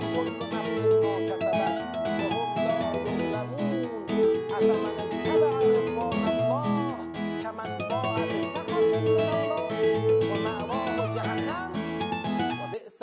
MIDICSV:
0, 0, Header, 1, 3, 480
1, 0, Start_track
1, 0, Tempo, 254994
1, 1461, Time_signature, 4, 2, 24, 8
1, 23984, End_track
2, 0, Start_track
2, 0, Title_t, "Steel-string acoustic guitar"
2, 0, Program_c, 0, 25
2, 14, Note_on_c, 0, 68, 66
2, 268, Note_on_c, 0, 71, 87
2, 270, Note_off_c, 0, 68, 0
2, 488, Note_off_c, 0, 71, 0
2, 500, Note_on_c, 0, 73, 84
2, 753, Note_off_c, 0, 73, 0
2, 764, Note_on_c, 0, 74, 99
2, 970, Note_off_c, 0, 74, 0
2, 978, Note_on_c, 0, 71, 77
2, 1221, Note_on_c, 0, 70, 89
2, 1232, Note_off_c, 0, 71, 0
2, 1456, Note_off_c, 0, 70, 0
2, 1456, Note_on_c, 0, 69, 79
2, 1708, Note_on_c, 0, 64, 83
2, 1711, Note_off_c, 0, 69, 0
2, 1844, Note_off_c, 0, 64, 0
2, 2399, Note_on_c, 0, 73, 80
2, 2646, Note_on_c, 0, 76, 96
2, 2662, Note_off_c, 0, 73, 0
2, 2867, Note_off_c, 0, 76, 0
2, 2874, Note_on_c, 0, 80, 95
2, 3126, Note_off_c, 0, 80, 0
2, 3134, Note_on_c, 0, 77, 97
2, 3336, Note_off_c, 0, 77, 0
2, 3336, Note_on_c, 0, 78, 95
2, 3610, Note_off_c, 0, 78, 0
2, 3644, Note_on_c, 0, 76, 82
2, 3856, Note_off_c, 0, 76, 0
2, 3859, Note_on_c, 0, 78, 86
2, 4112, Note_off_c, 0, 78, 0
2, 4120, Note_on_c, 0, 81, 102
2, 4334, Note_off_c, 0, 81, 0
2, 4343, Note_on_c, 0, 80, 93
2, 4789, Note_off_c, 0, 80, 0
2, 4825, Note_on_c, 0, 76, 75
2, 5068, Note_on_c, 0, 73, 88
2, 5075, Note_off_c, 0, 76, 0
2, 5272, Note_off_c, 0, 73, 0
2, 5280, Note_on_c, 0, 74, 80
2, 5517, Note_off_c, 0, 74, 0
2, 5525, Note_on_c, 0, 71, 75
2, 5738, Note_off_c, 0, 71, 0
2, 5745, Note_on_c, 0, 70, 76
2, 5999, Note_off_c, 0, 70, 0
2, 6006, Note_on_c, 0, 71, 85
2, 6469, Note_off_c, 0, 71, 0
2, 7699, Note_on_c, 0, 69, 90
2, 7950, Note_off_c, 0, 69, 0
2, 7958, Note_on_c, 0, 67, 87
2, 8164, Note_off_c, 0, 67, 0
2, 8171, Note_on_c, 0, 68, 79
2, 8428, Note_off_c, 0, 68, 0
2, 8453, Note_on_c, 0, 69, 83
2, 8660, Note_off_c, 0, 69, 0
2, 8693, Note_on_c, 0, 71, 86
2, 8902, Note_off_c, 0, 71, 0
2, 8910, Note_on_c, 0, 72, 94
2, 9154, Note_off_c, 0, 72, 0
2, 9154, Note_on_c, 0, 71, 85
2, 9381, Note_on_c, 0, 68, 92
2, 9399, Note_off_c, 0, 71, 0
2, 9603, Note_off_c, 0, 68, 0
2, 9622, Note_on_c, 0, 66, 81
2, 9871, Note_off_c, 0, 66, 0
2, 9879, Note_on_c, 0, 69, 103
2, 10080, Note_off_c, 0, 69, 0
2, 10087, Note_on_c, 0, 68, 79
2, 10345, Note_off_c, 0, 68, 0
2, 10380, Note_on_c, 0, 69, 88
2, 10554, Note_on_c, 0, 71, 84
2, 10583, Note_off_c, 0, 69, 0
2, 10807, Note_off_c, 0, 71, 0
2, 10815, Note_on_c, 0, 72, 102
2, 11039, Note_off_c, 0, 72, 0
2, 11039, Note_on_c, 0, 71, 86
2, 11298, Note_off_c, 0, 71, 0
2, 11306, Note_on_c, 0, 72, 89
2, 11503, Note_off_c, 0, 72, 0
2, 11511, Note_on_c, 0, 73, 96
2, 11777, Note_off_c, 0, 73, 0
2, 11788, Note_on_c, 0, 76, 101
2, 12240, Note_off_c, 0, 76, 0
2, 14392, Note_on_c, 0, 78, 86
2, 14658, Note_off_c, 0, 78, 0
2, 14673, Note_on_c, 0, 75, 92
2, 14858, Note_off_c, 0, 75, 0
2, 14865, Note_on_c, 0, 76, 93
2, 15117, Note_off_c, 0, 76, 0
2, 15124, Note_on_c, 0, 73, 98
2, 15356, Note_off_c, 0, 73, 0
2, 15377, Note_on_c, 0, 71, 85
2, 15619, Note_on_c, 0, 74, 104
2, 15632, Note_off_c, 0, 71, 0
2, 15843, Note_off_c, 0, 74, 0
2, 15860, Note_on_c, 0, 73, 88
2, 16101, Note_on_c, 0, 71, 87
2, 16113, Note_off_c, 0, 73, 0
2, 16325, Note_off_c, 0, 71, 0
2, 16337, Note_on_c, 0, 69, 87
2, 16582, Note_off_c, 0, 69, 0
2, 16590, Note_on_c, 0, 68, 89
2, 16802, Note_off_c, 0, 68, 0
2, 16810, Note_on_c, 0, 69, 77
2, 17055, Note_on_c, 0, 73, 87
2, 17068, Note_off_c, 0, 69, 0
2, 17279, Note_off_c, 0, 73, 0
2, 17286, Note_on_c, 0, 76, 102
2, 17537, Note_off_c, 0, 76, 0
2, 17544, Note_on_c, 0, 74, 95
2, 17767, Note_off_c, 0, 74, 0
2, 17767, Note_on_c, 0, 73, 86
2, 18017, Note_on_c, 0, 71, 90
2, 18027, Note_off_c, 0, 73, 0
2, 18250, Note_off_c, 0, 71, 0
2, 18250, Note_on_c, 0, 69, 76
2, 18501, Note_off_c, 0, 69, 0
2, 18508, Note_on_c, 0, 68, 81
2, 18706, Note_off_c, 0, 68, 0
2, 18714, Note_on_c, 0, 69, 82
2, 18981, Note_off_c, 0, 69, 0
2, 18987, Note_on_c, 0, 71, 90
2, 19209, Note_off_c, 0, 71, 0
2, 19221, Note_on_c, 0, 73, 98
2, 19469, Note_off_c, 0, 73, 0
2, 19477, Note_on_c, 0, 74, 110
2, 19681, Note_off_c, 0, 74, 0
2, 19688, Note_on_c, 0, 73, 90
2, 19936, Note_off_c, 0, 73, 0
2, 19943, Note_on_c, 0, 71, 94
2, 20183, Note_off_c, 0, 71, 0
2, 20183, Note_on_c, 0, 74, 85
2, 20436, Note_off_c, 0, 74, 0
2, 20455, Note_on_c, 0, 78, 115
2, 20667, Note_off_c, 0, 78, 0
2, 20667, Note_on_c, 0, 76, 88
2, 20841, Note_off_c, 0, 76, 0
2, 20841, Note_on_c, 0, 74, 96
2, 21005, Note_off_c, 0, 74, 0
2, 21005, Note_on_c, 0, 76, 93
2, 21150, Note_off_c, 0, 76, 0
2, 21162, Note_on_c, 0, 78, 101
2, 21406, Note_off_c, 0, 78, 0
2, 21417, Note_on_c, 0, 74, 97
2, 21620, Note_off_c, 0, 74, 0
2, 21620, Note_on_c, 0, 73, 98
2, 21777, Note_off_c, 0, 73, 0
2, 22597, Note_on_c, 0, 80, 101
2, 22804, Note_off_c, 0, 80, 0
2, 22811, Note_on_c, 0, 81, 109
2, 23035, Note_off_c, 0, 81, 0
2, 23042, Note_on_c, 0, 80, 101
2, 23306, Note_off_c, 0, 80, 0
2, 23328, Note_on_c, 0, 78, 99
2, 23527, Note_off_c, 0, 78, 0
2, 23527, Note_on_c, 0, 80, 109
2, 23984, Note_off_c, 0, 80, 0
2, 23984, End_track
3, 0, Start_track
3, 0, Title_t, "Steel-string acoustic guitar"
3, 0, Program_c, 1, 25
3, 0, Note_on_c, 1, 45, 93
3, 11, Note_on_c, 1, 52, 81
3, 25, Note_on_c, 1, 57, 79
3, 42, Note_on_c, 1, 61, 83
3, 45, Note_on_c, 1, 64, 91
3, 456, Note_off_c, 1, 45, 0
3, 474, Note_off_c, 1, 52, 0
3, 482, Note_off_c, 1, 57, 0
3, 488, Note_on_c, 1, 40, 80
3, 490, Note_off_c, 1, 61, 0
3, 491, Note_off_c, 1, 64, 0
3, 953, Note_on_c, 1, 52, 82
3, 963, Note_on_c, 1, 57, 89
3, 977, Note_on_c, 1, 61, 90
3, 984, Note_on_c, 1, 64, 100
3, 1411, Note_off_c, 1, 40, 0
3, 1425, Note_off_c, 1, 52, 0
3, 1430, Note_off_c, 1, 57, 0
3, 1437, Note_off_c, 1, 61, 0
3, 1441, Note_off_c, 1, 64, 0
3, 1447, Note_on_c, 1, 45, 92
3, 1907, Note_on_c, 1, 52, 86
3, 1929, Note_on_c, 1, 57, 87
3, 1941, Note_on_c, 1, 61, 88
3, 1943, Note_on_c, 1, 64, 89
3, 2159, Note_off_c, 1, 64, 0
3, 2174, Note_off_c, 1, 52, 0
3, 2181, Note_on_c, 1, 64, 60
3, 2185, Note_off_c, 1, 57, 0
3, 2191, Note_off_c, 1, 61, 0
3, 2214, Note_on_c, 1, 61, 51
3, 2370, Note_off_c, 1, 45, 0
3, 2403, Note_off_c, 1, 64, 0
3, 2415, Note_on_c, 1, 40, 78
3, 2419, Note_off_c, 1, 61, 0
3, 2879, Note_on_c, 1, 52, 85
3, 2898, Note_on_c, 1, 57, 87
3, 2905, Note_on_c, 1, 61, 85
3, 2916, Note_on_c, 1, 64, 96
3, 3122, Note_off_c, 1, 64, 0
3, 3140, Note_off_c, 1, 52, 0
3, 3144, Note_on_c, 1, 64, 57
3, 3149, Note_off_c, 1, 57, 0
3, 3153, Note_off_c, 1, 61, 0
3, 3184, Note_on_c, 1, 61, 45
3, 3334, Note_off_c, 1, 40, 0
3, 3364, Note_off_c, 1, 64, 0
3, 3382, Note_on_c, 1, 40, 93
3, 3384, Note_off_c, 1, 61, 0
3, 3857, Note_on_c, 1, 52, 81
3, 3865, Note_on_c, 1, 56, 88
3, 3881, Note_on_c, 1, 59, 87
3, 3888, Note_on_c, 1, 64, 99
3, 4297, Note_off_c, 1, 40, 0
3, 4317, Note_off_c, 1, 52, 0
3, 4321, Note_off_c, 1, 56, 0
3, 4329, Note_off_c, 1, 59, 0
3, 4332, Note_off_c, 1, 64, 0
3, 4341, Note_on_c, 1, 47, 83
3, 4810, Note_on_c, 1, 52, 76
3, 4823, Note_on_c, 1, 56, 90
3, 4834, Note_on_c, 1, 59, 91
3, 4849, Note_on_c, 1, 64, 94
3, 5257, Note_off_c, 1, 47, 0
3, 5274, Note_off_c, 1, 52, 0
3, 5280, Note_off_c, 1, 56, 0
3, 5285, Note_off_c, 1, 59, 0
3, 5293, Note_off_c, 1, 64, 0
3, 5303, Note_on_c, 1, 40, 95
3, 5769, Note_on_c, 1, 52, 93
3, 5786, Note_on_c, 1, 56, 90
3, 5802, Note_on_c, 1, 59, 90
3, 5813, Note_on_c, 1, 64, 97
3, 6218, Note_off_c, 1, 40, 0
3, 6233, Note_off_c, 1, 52, 0
3, 6241, Note_off_c, 1, 56, 0
3, 6249, Note_off_c, 1, 59, 0
3, 6255, Note_off_c, 1, 64, 0
3, 6275, Note_on_c, 1, 47, 77
3, 6732, Note_on_c, 1, 52, 77
3, 6744, Note_on_c, 1, 56, 89
3, 6757, Note_on_c, 1, 59, 87
3, 6760, Note_on_c, 1, 64, 93
3, 6961, Note_off_c, 1, 64, 0
3, 6984, Note_on_c, 1, 64, 56
3, 6986, Note_off_c, 1, 52, 0
3, 6992, Note_off_c, 1, 56, 0
3, 6999, Note_off_c, 1, 59, 0
3, 7020, Note_on_c, 1, 59, 44
3, 7184, Note_off_c, 1, 47, 0
3, 7203, Note_off_c, 1, 64, 0
3, 7212, Note_on_c, 1, 40, 97
3, 7221, Note_off_c, 1, 59, 0
3, 7671, Note_on_c, 1, 52, 86
3, 7689, Note_on_c, 1, 56, 97
3, 7695, Note_on_c, 1, 59, 95
3, 7709, Note_on_c, 1, 64, 88
3, 7926, Note_off_c, 1, 64, 0
3, 7935, Note_off_c, 1, 52, 0
3, 7944, Note_off_c, 1, 56, 0
3, 7947, Note_off_c, 1, 59, 0
3, 7949, Note_on_c, 1, 64, 62
3, 7980, Note_on_c, 1, 59, 47
3, 8132, Note_off_c, 1, 40, 0
3, 8166, Note_off_c, 1, 64, 0
3, 8181, Note_off_c, 1, 59, 0
3, 8186, Note_on_c, 1, 47, 83
3, 8651, Note_on_c, 1, 52, 88
3, 8668, Note_on_c, 1, 56, 77
3, 8680, Note_on_c, 1, 59, 93
3, 8690, Note_on_c, 1, 64, 84
3, 9099, Note_off_c, 1, 47, 0
3, 9113, Note_off_c, 1, 52, 0
3, 9122, Note_off_c, 1, 56, 0
3, 9128, Note_off_c, 1, 59, 0
3, 9133, Note_off_c, 1, 64, 0
3, 9138, Note_on_c, 1, 40, 101
3, 9611, Note_on_c, 1, 52, 85
3, 9620, Note_on_c, 1, 56, 93
3, 9631, Note_on_c, 1, 59, 92
3, 9642, Note_on_c, 1, 64, 100
3, 10055, Note_off_c, 1, 40, 0
3, 10073, Note_off_c, 1, 52, 0
3, 10077, Note_off_c, 1, 56, 0
3, 10083, Note_off_c, 1, 59, 0
3, 10088, Note_off_c, 1, 64, 0
3, 10095, Note_on_c, 1, 47, 86
3, 10563, Note_on_c, 1, 52, 77
3, 10582, Note_on_c, 1, 56, 90
3, 10596, Note_on_c, 1, 59, 81
3, 10603, Note_on_c, 1, 64, 100
3, 11013, Note_off_c, 1, 47, 0
3, 11029, Note_off_c, 1, 52, 0
3, 11038, Note_off_c, 1, 56, 0
3, 11043, Note_on_c, 1, 40, 96
3, 11046, Note_off_c, 1, 59, 0
3, 11049, Note_off_c, 1, 64, 0
3, 11523, Note_on_c, 1, 52, 96
3, 11541, Note_on_c, 1, 56, 83
3, 11553, Note_on_c, 1, 59, 89
3, 11563, Note_on_c, 1, 64, 90
3, 11766, Note_off_c, 1, 64, 0
3, 11781, Note_off_c, 1, 52, 0
3, 11789, Note_on_c, 1, 64, 61
3, 11790, Note_off_c, 1, 56, 0
3, 11796, Note_off_c, 1, 59, 0
3, 11830, Note_on_c, 1, 59, 53
3, 11967, Note_off_c, 1, 40, 0
3, 12005, Note_off_c, 1, 64, 0
3, 12017, Note_on_c, 1, 47, 84
3, 12026, Note_off_c, 1, 59, 0
3, 12484, Note_on_c, 1, 52, 81
3, 12497, Note_on_c, 1, 56, 94
3, 12513, Note_on_c, 1, 59, 95
3, 12515, Note_on_c, 1, 64, 94
3, 12719, Note_off_c, 1, 64, 0
3, 12741, Note_on_c, 1, 64, 57
3, 12742, Note_off_c, 1, 52, 0
3, 12748, Note_off_c, 1, 56, 0
3, 12756, Note_off_c, 1, 59, 0
3, 12782, Note_on_c, 1, 59, 43
3, 12935, Note_off_c, 1, 47, 0
3, 12962, Note_off_c, 1, 64, 0
3, 12967, Note_on_c, 1, 40, 94
3, 12982, Note_off_c, 1, 59, 0
3, 13437, Note_on_c, 1, 52, 88
3, 13447, Note_on_c, 1, 56, 88
3, 13462, Note_on_c, 1, 59, 94
3, 13472, Note_on_c, 1, 64, 100
3, 13890, Note_off_c, 1, 40, 0
3, 13907, Note_off_c, 1, 52, 0
3, 13912, Note_off_c, 1, 56, 0
3, 13919, Note_off_c, 1, 59, 0
3, 13924, Note_off_c, 1, 64, 0
3, 13924, Note_on_c, 1, 42, 78
3, 14390, Note_off_c, 1, 42, 0
3, 14411, Note_on_c, 1, 44, 85
3, 14874, Note_off_c, 1, 44, 0
3, 14891, Note_on_c, 1, 45, 101
3, 15357, Note_on_c, 1, 52, 85
3, 15374, Note_on_c, 1, 57, 89
3, 15385, Note_on_c, 1, 61, 86
3, 15388, Note_on_c, 1, 64, 88
3, 15813, Note_off_c, 1, 45, 0
3, 15827, Note_off_c, 1, 52, 0
3, 15836, Note_off_c, 1, 57, 0
3, 15842, Note_off_c, 1, 61, 0
3, 15843, Note_off_c, 1, 64, 0
3, 15861, Note_on_c, 1, 40, 86
3, 16338, Note_on_c, 1, 52, 82
3, 16356, Note_on_c, 1, 57, 90
3, 16366, Note_on_c, 1, 61, 79
3, 16379, Note_on_c, 1, 64, 94
3, 16778, Note_off_c, 1, 40, 0
3, 16798, Note_off_c, 1, 52, 0
3, 16807, Note_off_c, 1, 57, 0
3, 16812, Note_off_c, 1, 61, 0
3, 16816, Note_on_c, 1, 45, 100
3, 16819, Note_off_c, 1, 64, 0
3, 17275, Note_on_c, 1, 52, 88
3, 17291, Note_on_c, 1, 57, 87
3, 17299, Note_on_c, 1, 61, 95
3, 17310, Note_on_c, 1, 64, 97
3, 17736, Note_off_c, 1, 45, 0
3, 17747, Note_off_c, 1, 52, 0
3, 17755, Note_off_c, 1, 57, 0
3, 17759, Note_off_c, 1, 61, 0
3, 17765, Note_off_c, 1, 64, 0
3, 17786, Note_on_c, 1, 40, 81
3, 18248, Note_on_c, 1, 52, 83
3, 18261, Note_on_c, 1, 57, 86
3, 18271, Note_on_c, 1, 61, 92
3, 18280, Note_on_c, 1, 64, 102
3, 18701, Note_off_c, 1, 40, 0
3, 18714, Note_off_c, 1, 52, 0
3, 18721, Note_off_c, 1, 57, 0
3, 18726, Note_off_c, 1, 61, 0
3, 18730, Note_off_c, 1, 64, 0
3, 18732, Note_on_c, 1, 45, 96
3, 19211, Note_on_c, 1, 52, 89
3, 19229, Note_on_c, 1, 57, 94
3, 19237, Note_on_c, 1, 61, 89
3, 19251, Note_on_c, 1, 64, 95
3, 19654, Note_off_c, 1, 45, 0
3, 19676, Note_off_c, 1, 52, 0
3, 19685, Note_off_c, 1, 57, 0
3, 19689, Note_off_c, 1, 61, 0
3, 19696, Note_off_c, 1, 64, 0
3, 19697, Note_on_c, 1, 40, 87
3, 20169, Note_on_c, 1, 52, 92
3, 20177, Note_on_c, 1, 57, 90
3, 20187, Note_on_c, 1, 61, 88
3, 20203, Note_on_c, 1, 64, 102
3, 20617, Note_off_c, 1, 40, 0
3, 20635, Note_off_c, 1, 52, 0
3, 20639, Note_off_c, 1, 57, 0
3, 20644, Note_off_c, 1, 61, 0
3, 20652, Note_off_c, 1, 64, 0
3, 20661, Note_on_c, 1, 45, 92
3, 21136, Note_on_c, 1, 52, 90
3, 21146, Note_on_c, 1, 57, 93
3, 21159, Note_on_c, 1, 61, 96
3, 21168, Note_on_c, 1, 64, 86
3, 21579, Note_off_c, 1, 45, 0
3, 21599, Note_off_c, 1, 52, 0
3, 21604, Note_off_c, 1, 57, 0
3, 21610, Note_off_c, 1, 61, 0
3, 21614, Note_on_c, 1, 40, 85
3, 21615, Note_off_c, 1, 64, 0
3, 22094, Note_on_c, 1, 52, 78
3, 22109, Note_on_c, 1, 57, 84
3, 22116, Note_on_c, 1, 61, 85
3, 22136, Note_on_c, 1, 64, 92
3, 22536, Note_off_c, 1, 40, 0
3, 22558, Note_off_c, 1, 52, 0
3, 22565, Note_off_c, 1, 57, 0
3, 22569, Note_off_c, 1, 61, 0
3, 22579, Note_off_c, 1, 64, 0
3, 22583, Note_on_c, 1, 40, 95
3, 23046, Note_on_c, 1, 52, 87
3, 23061, Note_on_c, 1, 56, 90
3, 23074, Note_on_c, 1, 59, 85
3, 23087, Note_on_c, 1, 64, 99
3, 23284, Note_off_c, 1, 64, 0
3, 23306, Note_off_c, 1, 52, 0
3, 23307, Note_on_c, 1, 64, 61
3, 23313, Note_off_c, 1, 56, 0
3, 23320, Note_off_c, 1, 59, 0
3, 23342, Note_on_c, 1, 59, 51
3, 23501, Note_off_c, 1, 40, 0
3, 23527, Note_on_c, 1, 47, 83
3, 23528, Note_off_c, 1, 64, 0
3, 23545, Note_off_c, 1, 59, 0
3, 23984, Note_off_c, 1, 47, 0
3, 23984, End_track
0, 0, End_of_file